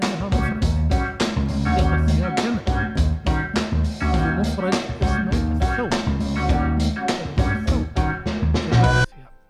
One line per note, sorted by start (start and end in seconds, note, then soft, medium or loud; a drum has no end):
0.02 muted clean electric guitar stroke soft
0.02 snare loud
0.02 clap loud
0.02 closed hi-hat loud
0.19 muted clean electric guitar stroke medium
0.19 muted slap bass stroke soft
0.32 0.46 C#2 loud
0.32 0.50 G3 medium
0.32 0.47 C#4 medium
0.32 0.47 F#4 medium
0.32 kick loud
0.32 closed hi-hat medium
0.32 muted conga soft
0.32 low conga medium
0.48 muted clean electric guitar stroke soft
0.48 high conga medium
0.60 0.86 D#2 medium
0.60 muted clean electric guitar stroke soft
0.60 kick medium
0.60 closed hi-hat medium
0.60 low conga medium
0.77 muted clean electric guitar stroke soft
0.90 1.09 G3 medium
0.90 1.06 C#4 medium
0.90 1.05 F#4 medium
0.90 kick loud
0.90 closed hi-hat medium
0.90 muted conga soft
1.06 muted clean electric guitar stroke soft
1.20 muted clean electric guitar stroke soft
1.20 snare loud
1.20 clap medium
1.20 closed hi-hat medium
1.20 high conga medium
1.36 1.47 C#2 medium
1.36 muted clean electric guitar stroke soft
1.48 1.63 C#2 medium
1.48 open hi-hat medium
1.48 high conga medium
1.65 1.77 D2 medium
1.65 1.77 G3 medium
1.65 1.77 C#4 medium
1.65 1.78 F#4 medium
1.78 2.17 D#2 loud
1.78 1.97 G3 medium
1.78 1.97 C#4 medium
1.78 1.97 F#4 medium
1.78 kick loud
1.78 closed hi-hat medium
1.78 muted conga soft
2.07 muted clean electric guitar stroke soft
2.07 closed hi-hat medium
2.07 muted conga soft
2.07 high conga medium
2.23 2.35 G3 medium
2.23 2.36 C#4 medium
2.23 2.35 F#4 medium
2.37 muted clean electric guitar stroke soft
2.37 snare loud
2.37 clap medium
2.37 closed hi-hat medium
2.37 muted conga soft
2.53 muted clean electric guitar stroke soft
2.53 muted slap bass stroke soft
2.66 2.81 G2 medium
2.66 2.85 G3 medium
2.66 2.82 C#4 medium
2.66 2.82 F#4 medium
2.66 kick loud
2.66 closed hi-hat medium
2.66 muted conga soft
2.66 low conga medium
2.83 muted clean electric guitar stroke soft
2.83 high conga medium
2.95 3.11 D#2 medium
2.95 muted clean electric guitar stroke soft
2.95 kick medium
2.95 closed hi-hat medium
2.95 muted conga soft
2.95 low conga medium
3.13 muted clean electric guitar stroke soft
3.25 3.40 D#3 loud
3.25 3.44 G3 medium
3.25 3.41 C#4 medium
3.25 3.40 F#4 medium
3.25 kick loud
3.25 closed hi-hat medium
3.25 muted conga soft
3.42 muted clean electric guitar stroke soft
3.54 muted clean electric guitar stroke soft
3.54 muted slap bass stroke soft
3.54 snare medium
3.54 clap medium
3.54 closed hi-hat medium
3.54 high conga medium
3.70 3.83 D#2 medium
3.70 muted clean electric guitar stroke soft
3.83 open hi-hat medium
3.83 high conga medium
4.00 4.14 D2 medium
4.00 4.12 G3 medium
4.00 4.13 C#4 medium
4.00 4.14 F#4 medium
4.13 4.52 D#2 loud
4.13 4.32 G3 loud
4.13 4.32 C#4 medium
4.13 4.33 F#4 medium
4.13 kick loud
4.13 closed hi-hat medium
4.13 muted conga soft
4.41 muted clean electric guitar stroke soft
4.41 closed hi-hat medium
4.41 muted conga soft
4.41 high conga medium
4.59 4.71 G3 medium
4.59 4.72 C#4 medium
4.59 4.71 F#4 medium
4.72 muted clean electric guitar stroke soft
4.72 snare loud
4.72 clap medium
4.72 closed hi-hat medium
4.72 muted conga soft
4.89 muted clean electric guitar stroke soft
4.89 muted slap bass stroke soft
5.01 5.16 C#2 medium
5.01 5.20 G3 medium
5.01 5.18 C#4 medium
5.01 5.17 F#4 loud
5.01 kick loud
5.01 closed hi-hat medium
5.01 low conga medium
5.18 muted clean electric guitar stroke soft
5.18 high conga medium
5.31 5.56 D#2 medium
5.31 muted clean electric guitar stroke soft
5.31 kick medium
5.31 closed hi-hat medium
5.31 muted conga soft
5.31 low conga medium
5.48 muted clean electric guitar stroke soft
5.60 5.79 G3 medium
5.60 5.76 C#4 medium
5.60 5.75 F#4 loud
5.60 kick loud
5.60 closed hi-hat medium
5.77 muted clean electric guitar stroke soft
5.90 muted clean electric guitar stroke soft
5.90 snare loud
5.90 clap medium
5.90 closed hi-hat medium
5.90 muted conga soft
5.90 high conga medium
6.06 6.17 C#2 medium
6.06 muted clean electric guitar stroke medium
6.19 6.36 C#2 medium
6.19 open hi-hat medium
6.19 muted conga soft
6.19 high conga medium
6.36 6.47 D2 medium
6.36 6.49 G3 medium
6.36 6.50 C#4 medium
6.36 6.50 F#4 medium
6.49 6.87 D#2 medium
6.49 6.68 G3 medium
6.49 6.68 C#4 medium
6.49 6.69 F#4 loud
6.49 kick loud
6.49 closed hi-hat medium
6.77 muted clean electric guitar stroke soft
6.77 closed hi-hat medium
6.77 high conga medium
6.96 7.07 G3 medium
6.96 7.07 C#4 medium
6.96 7.07 F#4 medium
7.08 muted clean electric guitar stroke soft
7.08 snare loud
7.08 clap medium
7.08 closed hi-hat medium
7.25 muted slap bass stroke soft
7.25 muted clean electric guitar stroke soft
7.37 7.51 G2 medium
7.37 7.56 G3 medium
7.37 7.53 C#4 medium
7.37 7.52 F#4 medium
7.37 kick loud
7.37 closed hi-hat medium
7.37 muted conga soft
7.37 low conga medium
7.53 muted clean electric guitar stroke soft
7.53 high conga medium
7.66 7.81 D#2 medium
7.66 muted clean electric guitar stroke soft
7.66 kick medium
7.66 closed hi-hat medium
7.66 muted conga soft
7.66 low conga medium
7.83 muted clean electric guitar stroke soft
7.95 8.10 D#3 loud
7.95 8.14 G3 medium
7.95 8.12 C#4 medium
7.95 8.11 F#4 loud
7.95 kick medium
7.95 closed hi-hat medium
8.12 muted clean electric guitar stroke soft
8.26 muted slap bass stroke soft
8.26 muted clean electric guitar stroke soft
8.26 snare medium
8.26 muted conga soft
8.26 high conga medium
8.41 8.53 D#2 medium
8.41 muted clean electric guitar stroke medium
8.54 snare medium
8.54 high conga medium
8.54 low conga medium
8.71 8.83 A#1 medium
8.71 8.83 G3 medium
8.71 8.83 C#4 medium
8.71 8.84 F#4 medium
8.71 snare medium
8.83 9.05 B1 medium
8.83 9.02 A#3 medium
8.83 9.02 D#4 loud
8.83 9.03 F#4 medium
8.83 9.05 B4 medium
8.83 kick loud
8.83 crash loud
8.83 muted conga soft